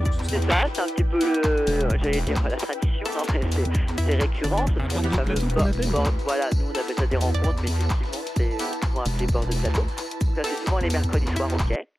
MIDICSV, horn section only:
0, 0, Header, 1, 2, 480
1, 0, Start_track
1, 0, Key_signature, 1, "minor"
1, 0, Tempo, 461538
1, 58, Time_signature, 4, 2, 24, 8
1, 12230, End_track
2, 0, Start_track
2, 0, Title_t, "Horn section"
2, 0, Program_c, 0, 61
2, 1257, Note_on_c, 0, 59, 89
2, 1257, Note_on_c, 0, 64, 84
2, 1257, Note_on_c, 0, 67, 98
2, 1382, Note_off_c, 0, 59, 0
2, 1382, Note_off_c, 0, 64, 0
2, 1382, Note_off_c, 0, 67, 0
2, 3177, Note_on_c, 0, 67, 96
2, 3178, Note_on_c, 0, 59, 90
2, 3178, Note_on_c, 0, 64, 80
2, 3302, Note_off_c, 0, 59, 0
2, 3302, Note_off_c, 0, 64, 0
2, 3302, Note_off_c, 0, 67, 0
2, 5238, Note_on_c, 0, 59, 91
2, 5238, Note_on_c, 0, 64, 87
2, 5238, Note_on_c, 0, 67, 107
2, 5326, Note_off_c, 0, 59, 0
2, 5326, Note_off_c, 0, 64, 0
2, 5326, Note_off_c, 0, 67, 0
2, 7018, Note_on_c, 0, 59, 91
2, 7018, Note_on_c, 0, 64, 80
2, 7018, Note_on_c, 0, 67, 102
2, 7142, Note_off_c, 0, 59, 0
2, 7142, Note_off_c, 0, 64, 0
2, 7142, Note_off_c, 0, 67, 0
2, 8938, Note_on_c, 0, 59, 91
2, 8938, Note_on_c, 0, 64, 84
2, 8938, Note_on_c, 0, 67, 99
2, 9062, Note_off_c, 0, 59, 0
2, 9062, Note_off_c, 0, 64, 0
2, 9062, Note_off_c, 0, 67, 0
2, 10858, Note_on_c, 0, 59, 87
2, 10858, Note_on_c, 0, 64, 83
2, 10858, Note_on_c, 0, 67, 104
2, 10982, Note_off_c, 0, 59, 0
2, 10982, Note_off_c, 0, 64, 0
2, 10982, Note_off_c, 0, 67, 0
2, 12230, End_track
0, 0, End_of_file